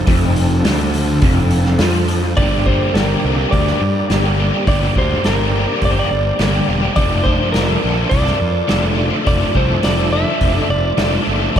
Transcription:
Already playing: tonewheel organ F3 D4 A4
0.07 fingered electric bass F1, overdriven electric guitar F2, kick, open hi-hat
0.36 open hi-hat
0.64 fingered electric bass D2, overdriven electric guitar D3, snare, open hi-hat
0.94 open hi-hat
1.22 fingered electric bass F1, overdriven electric guitar F2, kick, open hi-hat
1.51 open hi-hat
1.65 snare
1.79 fingered electric bass F2, overdriven electric guitar F3, snare, open hi-hat
2.08 open hi-hat
2.36 fingered electric bass G1, overdriven electric guitar G2 D3 G3 A#3 D4 G4, tonewheel organ G4 D5 A#5, electric slide guitar D5, kick, open hi-hat
2.66 overdriven electric guitar G3 A#3 D4 G4, electric slide guitar C5, kick
2.94 fingered electric bass G1, overdriven electric guitar G2 D3 G3 A#3 D4 G4, electric slide guitar A#4, snare, open hi-hat
3.09 overdriven electric guitar G3 A#3 D4 G4
3.24 fingered electric bass C2, overdriven electric guitar G3 A#3 D4 G4
3.38 overdriven electric guitar G3 A#3 D4 G4
3.51 fingered electric bass D2, electric slide guitar D5, kick, open hi-hat
3.67 overdriven electric guitar G3 A#3 D4 G4, snare
3.81 fingered electric bass G2, muted overdriven electric guitar stroke
4.10 fingered electric bass G1, overdriven electric guitar G2 D3 G3 A#3 D4 G4, snare, open hi-hat
4.24 overdriven electric guitar G3 A#3 D4 G4
4.38 overdriven electric guitar G3 A#3 D4 G4
4.52 overdriven electric guitar G3 A#3 D4 G4
4.66 fingered electric bass G1, overdriven electric guitar G2 D3 G3 A#3 D4 G4, electric slide guitar D5, kick, open hi-hat
4.95 fingered electric bass D2, overdriven electric guitar G3 A#3 D4 G4, electric slide guitar C5, kick
5.24 fingered electric bass G1, overdriven electric guitar G2 D3 G3 A#3 D4 G4, electric slide guitar A#4, snare, open hi-hat
5.39 overdriven electric guitar G3 A#3 D4 G4
5.54 overdriven electric guitar G3 A#3 D4 G4
5.68 overdriven electric guitar G3 A#3 D4 G4
5.82 fingered electric bass G1, electric slide guitar D5, kick, open hi-hat
5.91 electric slide guitar C5
5.97 overdriven electric guitar G3 A#3 D4 G4, electric slide guitar D5
6.10 fingered electric bass G1, muted overdriven electric guitar stroke
6.39 fingered electric bass G1, overdriven electric guitar G2 D3 G3 A#3 D4 G4, snare, open hi-hat
6.54 overdriven electric guitar G3 A#3 D4 G4
6.67 fingered electric bass E1, overdriven electric guitar G3 A#3 D4 G4
6.81 overdriven electric guitar G3 A#3 D4 G4
6.95 fingered electric bass F1, overdriven electric guitar F3 A3 D4 A4, tonewheel organ F4 A5 D6, electric slide guitar D5, kick, open hi-hat
7.24 overdriven electric guitar F3 A3 D4 A4, electric slide guitar C5, kick
7.52 fingered electric bass F1, overdriven electric guitar F3 A3 D4 A4, electric slide guitar A#4, snare, open hi-hat
7.67 overdriven electric guitar A3 D4 A4
7.81 fingered electric bass A#1, overdriven electric guitar F3 A3 D4 A4
7.97 overdriven electric guitar A3 D4 A4
8.09 fingered electric bass C2, electric slide guitar D5, kick, open hi-hat
8.25 overdriven electric guitar A3 D4 A4, snare
8.39 fingered electric bass F2, muted overdriven electric guitar stroke
8.68 fingered electric bass F1, overdriven electric guitar F3 A3 D4 A4, snare, open hi-hat
8.82 overdriven electric guitar A3 D4 A4
8.95 overdriven electric guitar F3 A3 D4 A4
9.10 overdriven electric guitar A3 D4 A4
9.24 fingered electric bass F1, overdriven electric guitar F3 A3 D4 A4, electric slide guitar D5, kick, open hi-hat
9.53 fingered electric bass C2, overdriven electric guitar F3 A3 D4 A4, electric slide guitar C5, kick
9.82 fingered electric bass F1, overdriven electric guitar F3 A3 D4 A4, electric slide guitar D5, snare, open hi-hat
9.96 overdriven electric guitar A3 D4 A4
10.11 overdriven electric guitar F3 A3 D4 A4, electric slide guitar E5
10.25 overdriven electric guitar A3 D4 A4
10.41 fingered electric bass F1, kick, open hi-hat
10.54 overdriven electric guitar A3 D4 A4
10.70 fingered electric bass F1, electric slide guitar D5, muted overdriven electric guitar stroke
10.97 fingered electric bass F1, overdriven electric guitar F3 A3 D4 A4, snare, open hi-hat
11.12 overdriven electric guitar A3 D4 A4
11.27 fingered electric bass F#1, overdriven electric guitar F3 A3 D4 A4
11.41 overdriven electric guitar A3 D4 A4
11.56 fingered electric bass G1, overdriven electric guitar G2 D3, kick, open hi-hat

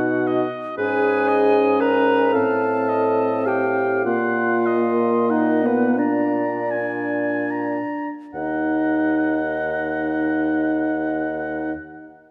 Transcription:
Already playing: bassoon B2, french horn D#4, clarinet F#4, oboe F#5, flute F#5
0.27 oboe D#5
0.77 bassoon G#2, french horn C#4, clarinet G#4, oboe B4, flute G#5
1.28 oboe D#5
1.80 clarinet A#4, oboe B4, flute A#5
2.33 bassoon A2, french horn C4, clarinet A4, oboe F5, flute A5
2.88 oboe D#5
3.45 clarinet G4, oboe F5, flute G5
4.05 bassoon A#2, french horn A#3, clarinet F4, flute F5, oboe F#5
4.66 oboe D#5
5.30 clarinet D#4, flute D#5, oboe F#5
5.63 clarinet B3, flute B4
5.96 clarinet D4, french horn D4, flute D5, oboe A#5
6.70 oboe G#5
7.51 oboe A#5
8.34 bassoon D#2, clarinet D#4, french horn D#4, flute D#5, oboe F#5

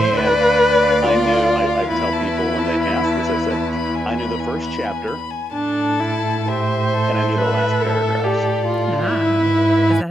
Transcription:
Already playing: cello A2, violin C5, viola C5
0.00 violin E5
0.17 cello D2, viola B4, violin D5
0.40 violin F5
0.60 violin D5
0.82 violin F5
1.03 viola F4, violin D5
1.27 violin F5
1.47 violin D5
1.68 violin F5
1.89 cello E2, viola E4, violin B4 B5
2.13 violin A5
2.37 violin B5
2.58 violin A5
2.81 violin B5
3.04 violin A5
3.27 violin B5
3.50 violin A5
3.72 violin B5
3.94 violin G#5
4.18 violin B5
4.40 violin G#5
4.63 violin B5
4.85 violin G#5
5.08 violin B5
5.30 violin G#5
5.53 cello A2, viola D4, violin A4 A5
6.00 viola E4
6.48 violin G4 E5, viola C5
6.93 violin A4
7.38 viola B4, violin E5
7.82 viola A4
8.24 viola G4, violin D5
8.65 viola F4
9.06 cello G#2, viola E4, violin B4 E5
9.90 violin G#5

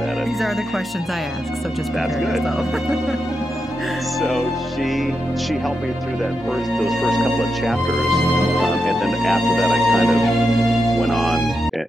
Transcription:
Already playing: double bass section A#1, cello section A#2, viola section A#3 C#4, violin section F4 F5
0.07 violin section A#5
1.00 double bass section D#2, cello section D#2, viola section C4 D#4, violin section G#5
1.04 violin section F#4 C5
1.44 violin section F#5
1.90 violin section F5
2.37 violin section F#5
3.30 violin section G#5
3.76 double bass section F1, cello section F2, violin section F4 A5
6.43 double bass section A#1, cello section A#2, viola section A#3 C#4, violin section C#5 A#5
7.74 double bass section F1, cello section F2, viola section A3 D#4, violin section F#4 C5 C6
8.61 violin section A5
9.02 double bass section A#1, cello section A#2, viola section A#3 C#4, violin section F4 C#5 A#5
10.26 violin section F5
11.13 violin section G#5
11.56 cello section D#2, double bass section D#2, violin section A#5

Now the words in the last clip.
at it. These are the questions I ask, so just prepare yourself. so she she helped me through that first those first couple of chapters, mm-hmm. um, and then after that, I kind of went on and,